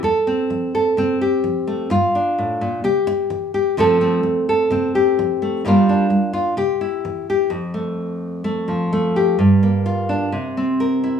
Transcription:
0.03 F2 A4
0.27 C4
0.50 F3
0.75 A4
0.97 C3 C4
1.21 G4
1.44 F3
1.67 A3
1.90 G2 F4
2.15 D4
2.38 A2
2.61 A#2
2.84 C3 G4
3.07 muted nylon-string guitar stroke
3.30 E3
3.54 G4
3.77 F2 F3 A3 C4 A4
4.01 C4
4.23 F3
4.49 A4
4.70 C3 C4
4.95 G4
5.19 F3
5.42 A3
5.65 G2 G3 A#3 D4 F4
5.89 D4
6.10 G3
6.33 F4
6.57 C3 G4
6.81 E4
7.05 E3
7.30 G4
7.50 F2
7.74 A3
8.44 A3
8.68 F3
8.93 A3
9.16 G4
9.39 G2
9.63 A#3
9.86 F4
10.09 D4
10.32 C3
10.57 C4
10.80 A#4
11.04 E4

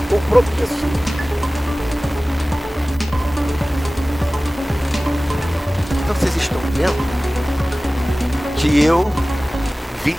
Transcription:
0.10 D2 A4, closed hi-hat
0.22 D4
0.34 C#4, kick
0.46 G#4, closed hi-hat
0.58 C#4, closed hi-hat
0.71 D4
0.83 D2 D4
0.95 A4, kick, closed hi-hat
1.07 D4, snare, closed hi-hat, high woodblock
1.19 C#4, high woodblock
1.31 G#4
1.43 C#4, closed hi-hat, high woodblock
1.55 D4, closed hi-hat
1.67 D4
1.79 A1 A4
1.91 D4, closed hi-hat
2.04 D2 C#4, kick, closed hi-hat
2.16 G#4
2.28 C#4
2.40 D4, closed hi-hat
2.52 D4, kick, closed hi-hat
2.64 A4
2.76 D2 D4
2.88 C#4, closed hi-hat
3.00 G#4, snare, closed hi-hat
3.12 C#4, kick, high woodblock
3.16 high woodblock
3.19 high woodblock
3.22 D4, high woodblock
3.25 high woodblock
3.28 high woodblock
3.31 high woodblock
3.34 D4, closed hi-hat, high woodblock
3.49 A4, closed hi-hat
3.61 D4, kick
3.73 C#4
3.85 G#4, closed hi-hat, high woodblock
3.97 D2 C#4, closed hi-hat
4.09 D4
4.21 D4, kick
4.33 A4, closed hi-hat, high woodblock
4.45 D4, closed hi-hat
4.58 C#4
4.70 D2 G#4, kick
4.82 C#4, closed hi-hat
4.85 closed hi-hat
4.88 closed hi-hat
4.91 D4, snare, closed hi-hat, high woodblock
5.06 D4, high woodblock
5.18 D4
5.30 A4, kick, closed hi-hat, high woodblock
5.34 kick
5.38 A4, kick, closed hi-hat
5.42 E2
5.54 D4, high woodblock
5.58 high woodblock
5.62 D5, high woodblock
5.66 F#2
5.78 D4, kick, closed hi-hat
5.83 closed hi-hat
5.87 C#4 F#4 F#5, closed hi-hat
5.91 C#2, kick, closed hi-hat
5.95 closed hi-hat
5.99 G#4, closed hi-hat
6.15 C#4
6.27 B3, closed hi-hat
6.39 F#4, closed hi-hat
6.51 B3, kick
6.63 C#2 C#4
6.75 C#4, closed hi-hat
6.87 G#4, snare, closed hi-hat
6.99 C#4, kick, high woodblock
7.12 B3
7.24 F#4, closed hi-hat
7.36 B3, closed hi-hat
7.48 C#4
7.60 C#4, kick
7.72 G#4, closed hi-hat, high woodblock
7.84 C#2 C#4, closed hi-hat
7.96 B3
8.08 F#4, kick
8.21 B3, closed hi-hat
8.33 C#4, closed hi-hat
8.45 C#4
8.57 C#2 G#4
8.69 C#4, kick, closed hi-hat
8.72 closed hi-hat
8.75 closed hi-hat
8.78 B3, snare, closed hi-hat
8.81 closed hi-hat, high woodblock
8.90 F#4, closed hi-hat, high woodblock
9.05 B3
9.17 C#4, kick, closed hi-hat, high woodblock
9.29 C#4, closed hi-hat
9.42 G#4
9.54 G#1 C#4
9.66 B3, closed hi-hat
9.69 closed hi-hat

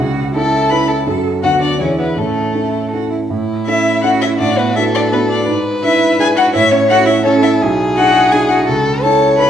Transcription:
0.00 C#2 F#4
0.35 C#4 E4 A4 A5
0.70 C#4 E4 A4 B4 B5
0.88 A4 A5
1.06 F#2 C#4 F#4 A4
1.43 D2 B3 F#4 A4 F#5
1.61 D4 D5
1.80 E2 C#4 D4 E4 G#4 C#5
1.99 B3 B4
2.17 A2 A3 C#4 A4
2.55 C#4 E4 A4
2.91 C#4 E4 F#4 A4
3.11 E4
3.30 A2 E4
3.66 C#4 E4 A4 E5
4.03 C#4 E4 F#4 A4 F#5
4.21 E4 E5
4.39 A2 D4 F#4 D5
4.58 B3 B4
4.76 D4 E4 F#4 A4 B4 E5
4.95 D4 D5
5.12 B3 D4 F#4 B4
5.29 D4 D5
5.47 G#2 B4
5.82 D4 E4 B4 E5
6.19 D4 E4 G#4 B4 G#5
6.36 F#4 F#5
6.54 A2 E4 C#5 E5
6.71 C#4 C#5
6.88 C#4 E4 F#4 A4 F#5
7.06 E4 E5
7.24 C#4 E4 A4 C#5
7.43 E4 E5
7.62 B1 G#4
7.96 D4 E4 F#4 G#4 F#5
8.32 D4 E4 G#4 G#5
8.48 F#4 F#5
8.68 C#2 A4
9.02 C#4 E4 A4 C#5 A5
9.38 C#4 E4 A4 B4 B5

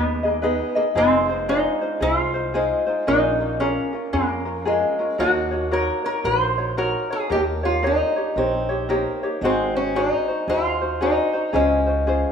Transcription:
Already playing: D#2 G#3 B3 D#4 G#4 B4 D#5
0.23 D#4 G#4 D#5
0.28 A#3
0.42 B3 D#4 G#4 B4 D#5
0.75 A#3 D#4 G#4 D#5
0.95 F1 G#3 C4 D#4 F4 G#4 C5
1.29 D#4 F4 C5
1.48 D#4 F4 G#4 C5
1.81 D#4 F4 C5
2.00 C2 D#4 F4 G#4 C5
2.34 D#4 F4 C5
2.54 G#3 D#4 F4 G#4 C5
2.86 D#4 F4 C5
3.07 A#1 A#3 C#4 D#4 F4 G#4 A#4
3.40 C#4 F4 A#4
3.60 C#4 F4 G#4 A#4
3.93 C#4 F4 A#4
4.13 F2 A#3 C#4 F4 G#4 A#4
4.45 C#4 F4 A#4
4.65 G#3 C#4 F4 G#4 A#4
4.99 C#4 F4 A#4
5.18 D#2 A#3 D#4 F#4 A#4 C#5
5.51 D#4 F#4 C#5
5.71 D#4 F#4 A#4 C#5
6.04 D#4 F#4 A#4 C#5
6.24 A#1 D#4 F#4 A#4 C5 C#5
6.58 D#4 F#4 C#5
6.77 D#4 F#4 A#4 C#5
7.10 D#4 F#4 G#4 C#5
7.29 D#2 A#3 D#4 G4 A#4 C#5
7.63 D#4 F4 G4 C#5
7.83 D#4 G4 A#4 C#5
8.07 G#3
8.16 D#4 G4 C#5
8.36 A#1 C4 D#4 G4 A#4 C#5
8.69 D#4 G4 C#5
8.89 A#3 D#4 G4 A#4 C#5
9.23 D#4 G4 C#5
9.41 G#1 G#3 C4 D#4 F#4 G#4 C5
9.75 C#4 D#4 F#4 C5
9.95 D#4 F#4 G#4 C5
10.28 D#4 F#4 C5
10.48 D#2 D#4 F4 F#4 G#4 C5
10.81 D#4 F#4 C5
11.01 D#4 F#4 G#4 C5
11.33 D#4 F#4 C5
11.53 C#2 G#3 C#4 F4 G#4 C5
11.86 C#4 F4 C5
12.07 C#4 F4 G#4 C5

